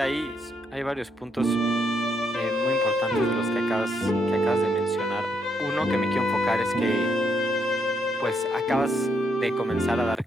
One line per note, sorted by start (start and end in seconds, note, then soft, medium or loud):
0.00 1.37 D2 soft
0.00 1.38 C4 soft
0.00 1.39 D4 soft
0.00 1.40 E4 soft
0.00 0.56 F4 medium
0.00 1.41 A4 soft
1.37 3.10 A#2 soft
1.37 3.12 A#3 soft
1.37 3.14 D4 soft
1.42 3.15 F4 soft
1.42 3.17 A4 soft
1.42 2.36 D5 medium
2.34 3.23 C5 medium
3.11 4.01 A#2 soft
3.11 4.02 A#3 soft
3.16 4.03 D4 soft
3.16 4.04 F4 soft
3.16 4.05 A4 soft
3.22 4.10 F4 medium
4.01 5.79 G2 soft
4.01 5.81 B3 soft
4.01 5.82 D4 soft
4.05 5.84 F4 soft
4.05 5.85 A4 soft
4.05 5.00 A4 medium
4.99 5.43 B4 medium
5.44 5.91 C5 medium
5.80 6.75 G2 soft
5.80 6.76 B3 soft
5.80 6.76 D4 soft
5.85 6.78 F4 soft
5.85 6.79 A4 soft
5.90 6.82 B4 medium
6.74 8.67 A#2 soft
6.74 8.68 C4 soft
6.74 8.69 D4 soft
6.80 8.70 F4 soft
6.80 8.71 A4 soft
6.80 8.27 C5 medium
8.26 8.76 A4 medium
8.68 9.71 C3 soft
8.68 9.72 A#3 soft
8.68 9.71 D4 soft
8.72 9.73 E4 soft
8.72 9.79 G4 medium
8.72 9.74 A4 soft
9.70 10.15 F2 soft
9.70 10.15 A3 soft
9.70 10.15 D4 soft
9.75 10.15 F4 soft
9.75 10.15 F4 medium
9.75 10.15 G4 soft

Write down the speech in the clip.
hay, hay varios puntos eh, muy importantes de los que acabas, que acabas de mencionar. Uno que me quiero enfocar es que pues acabas de comenzar a dar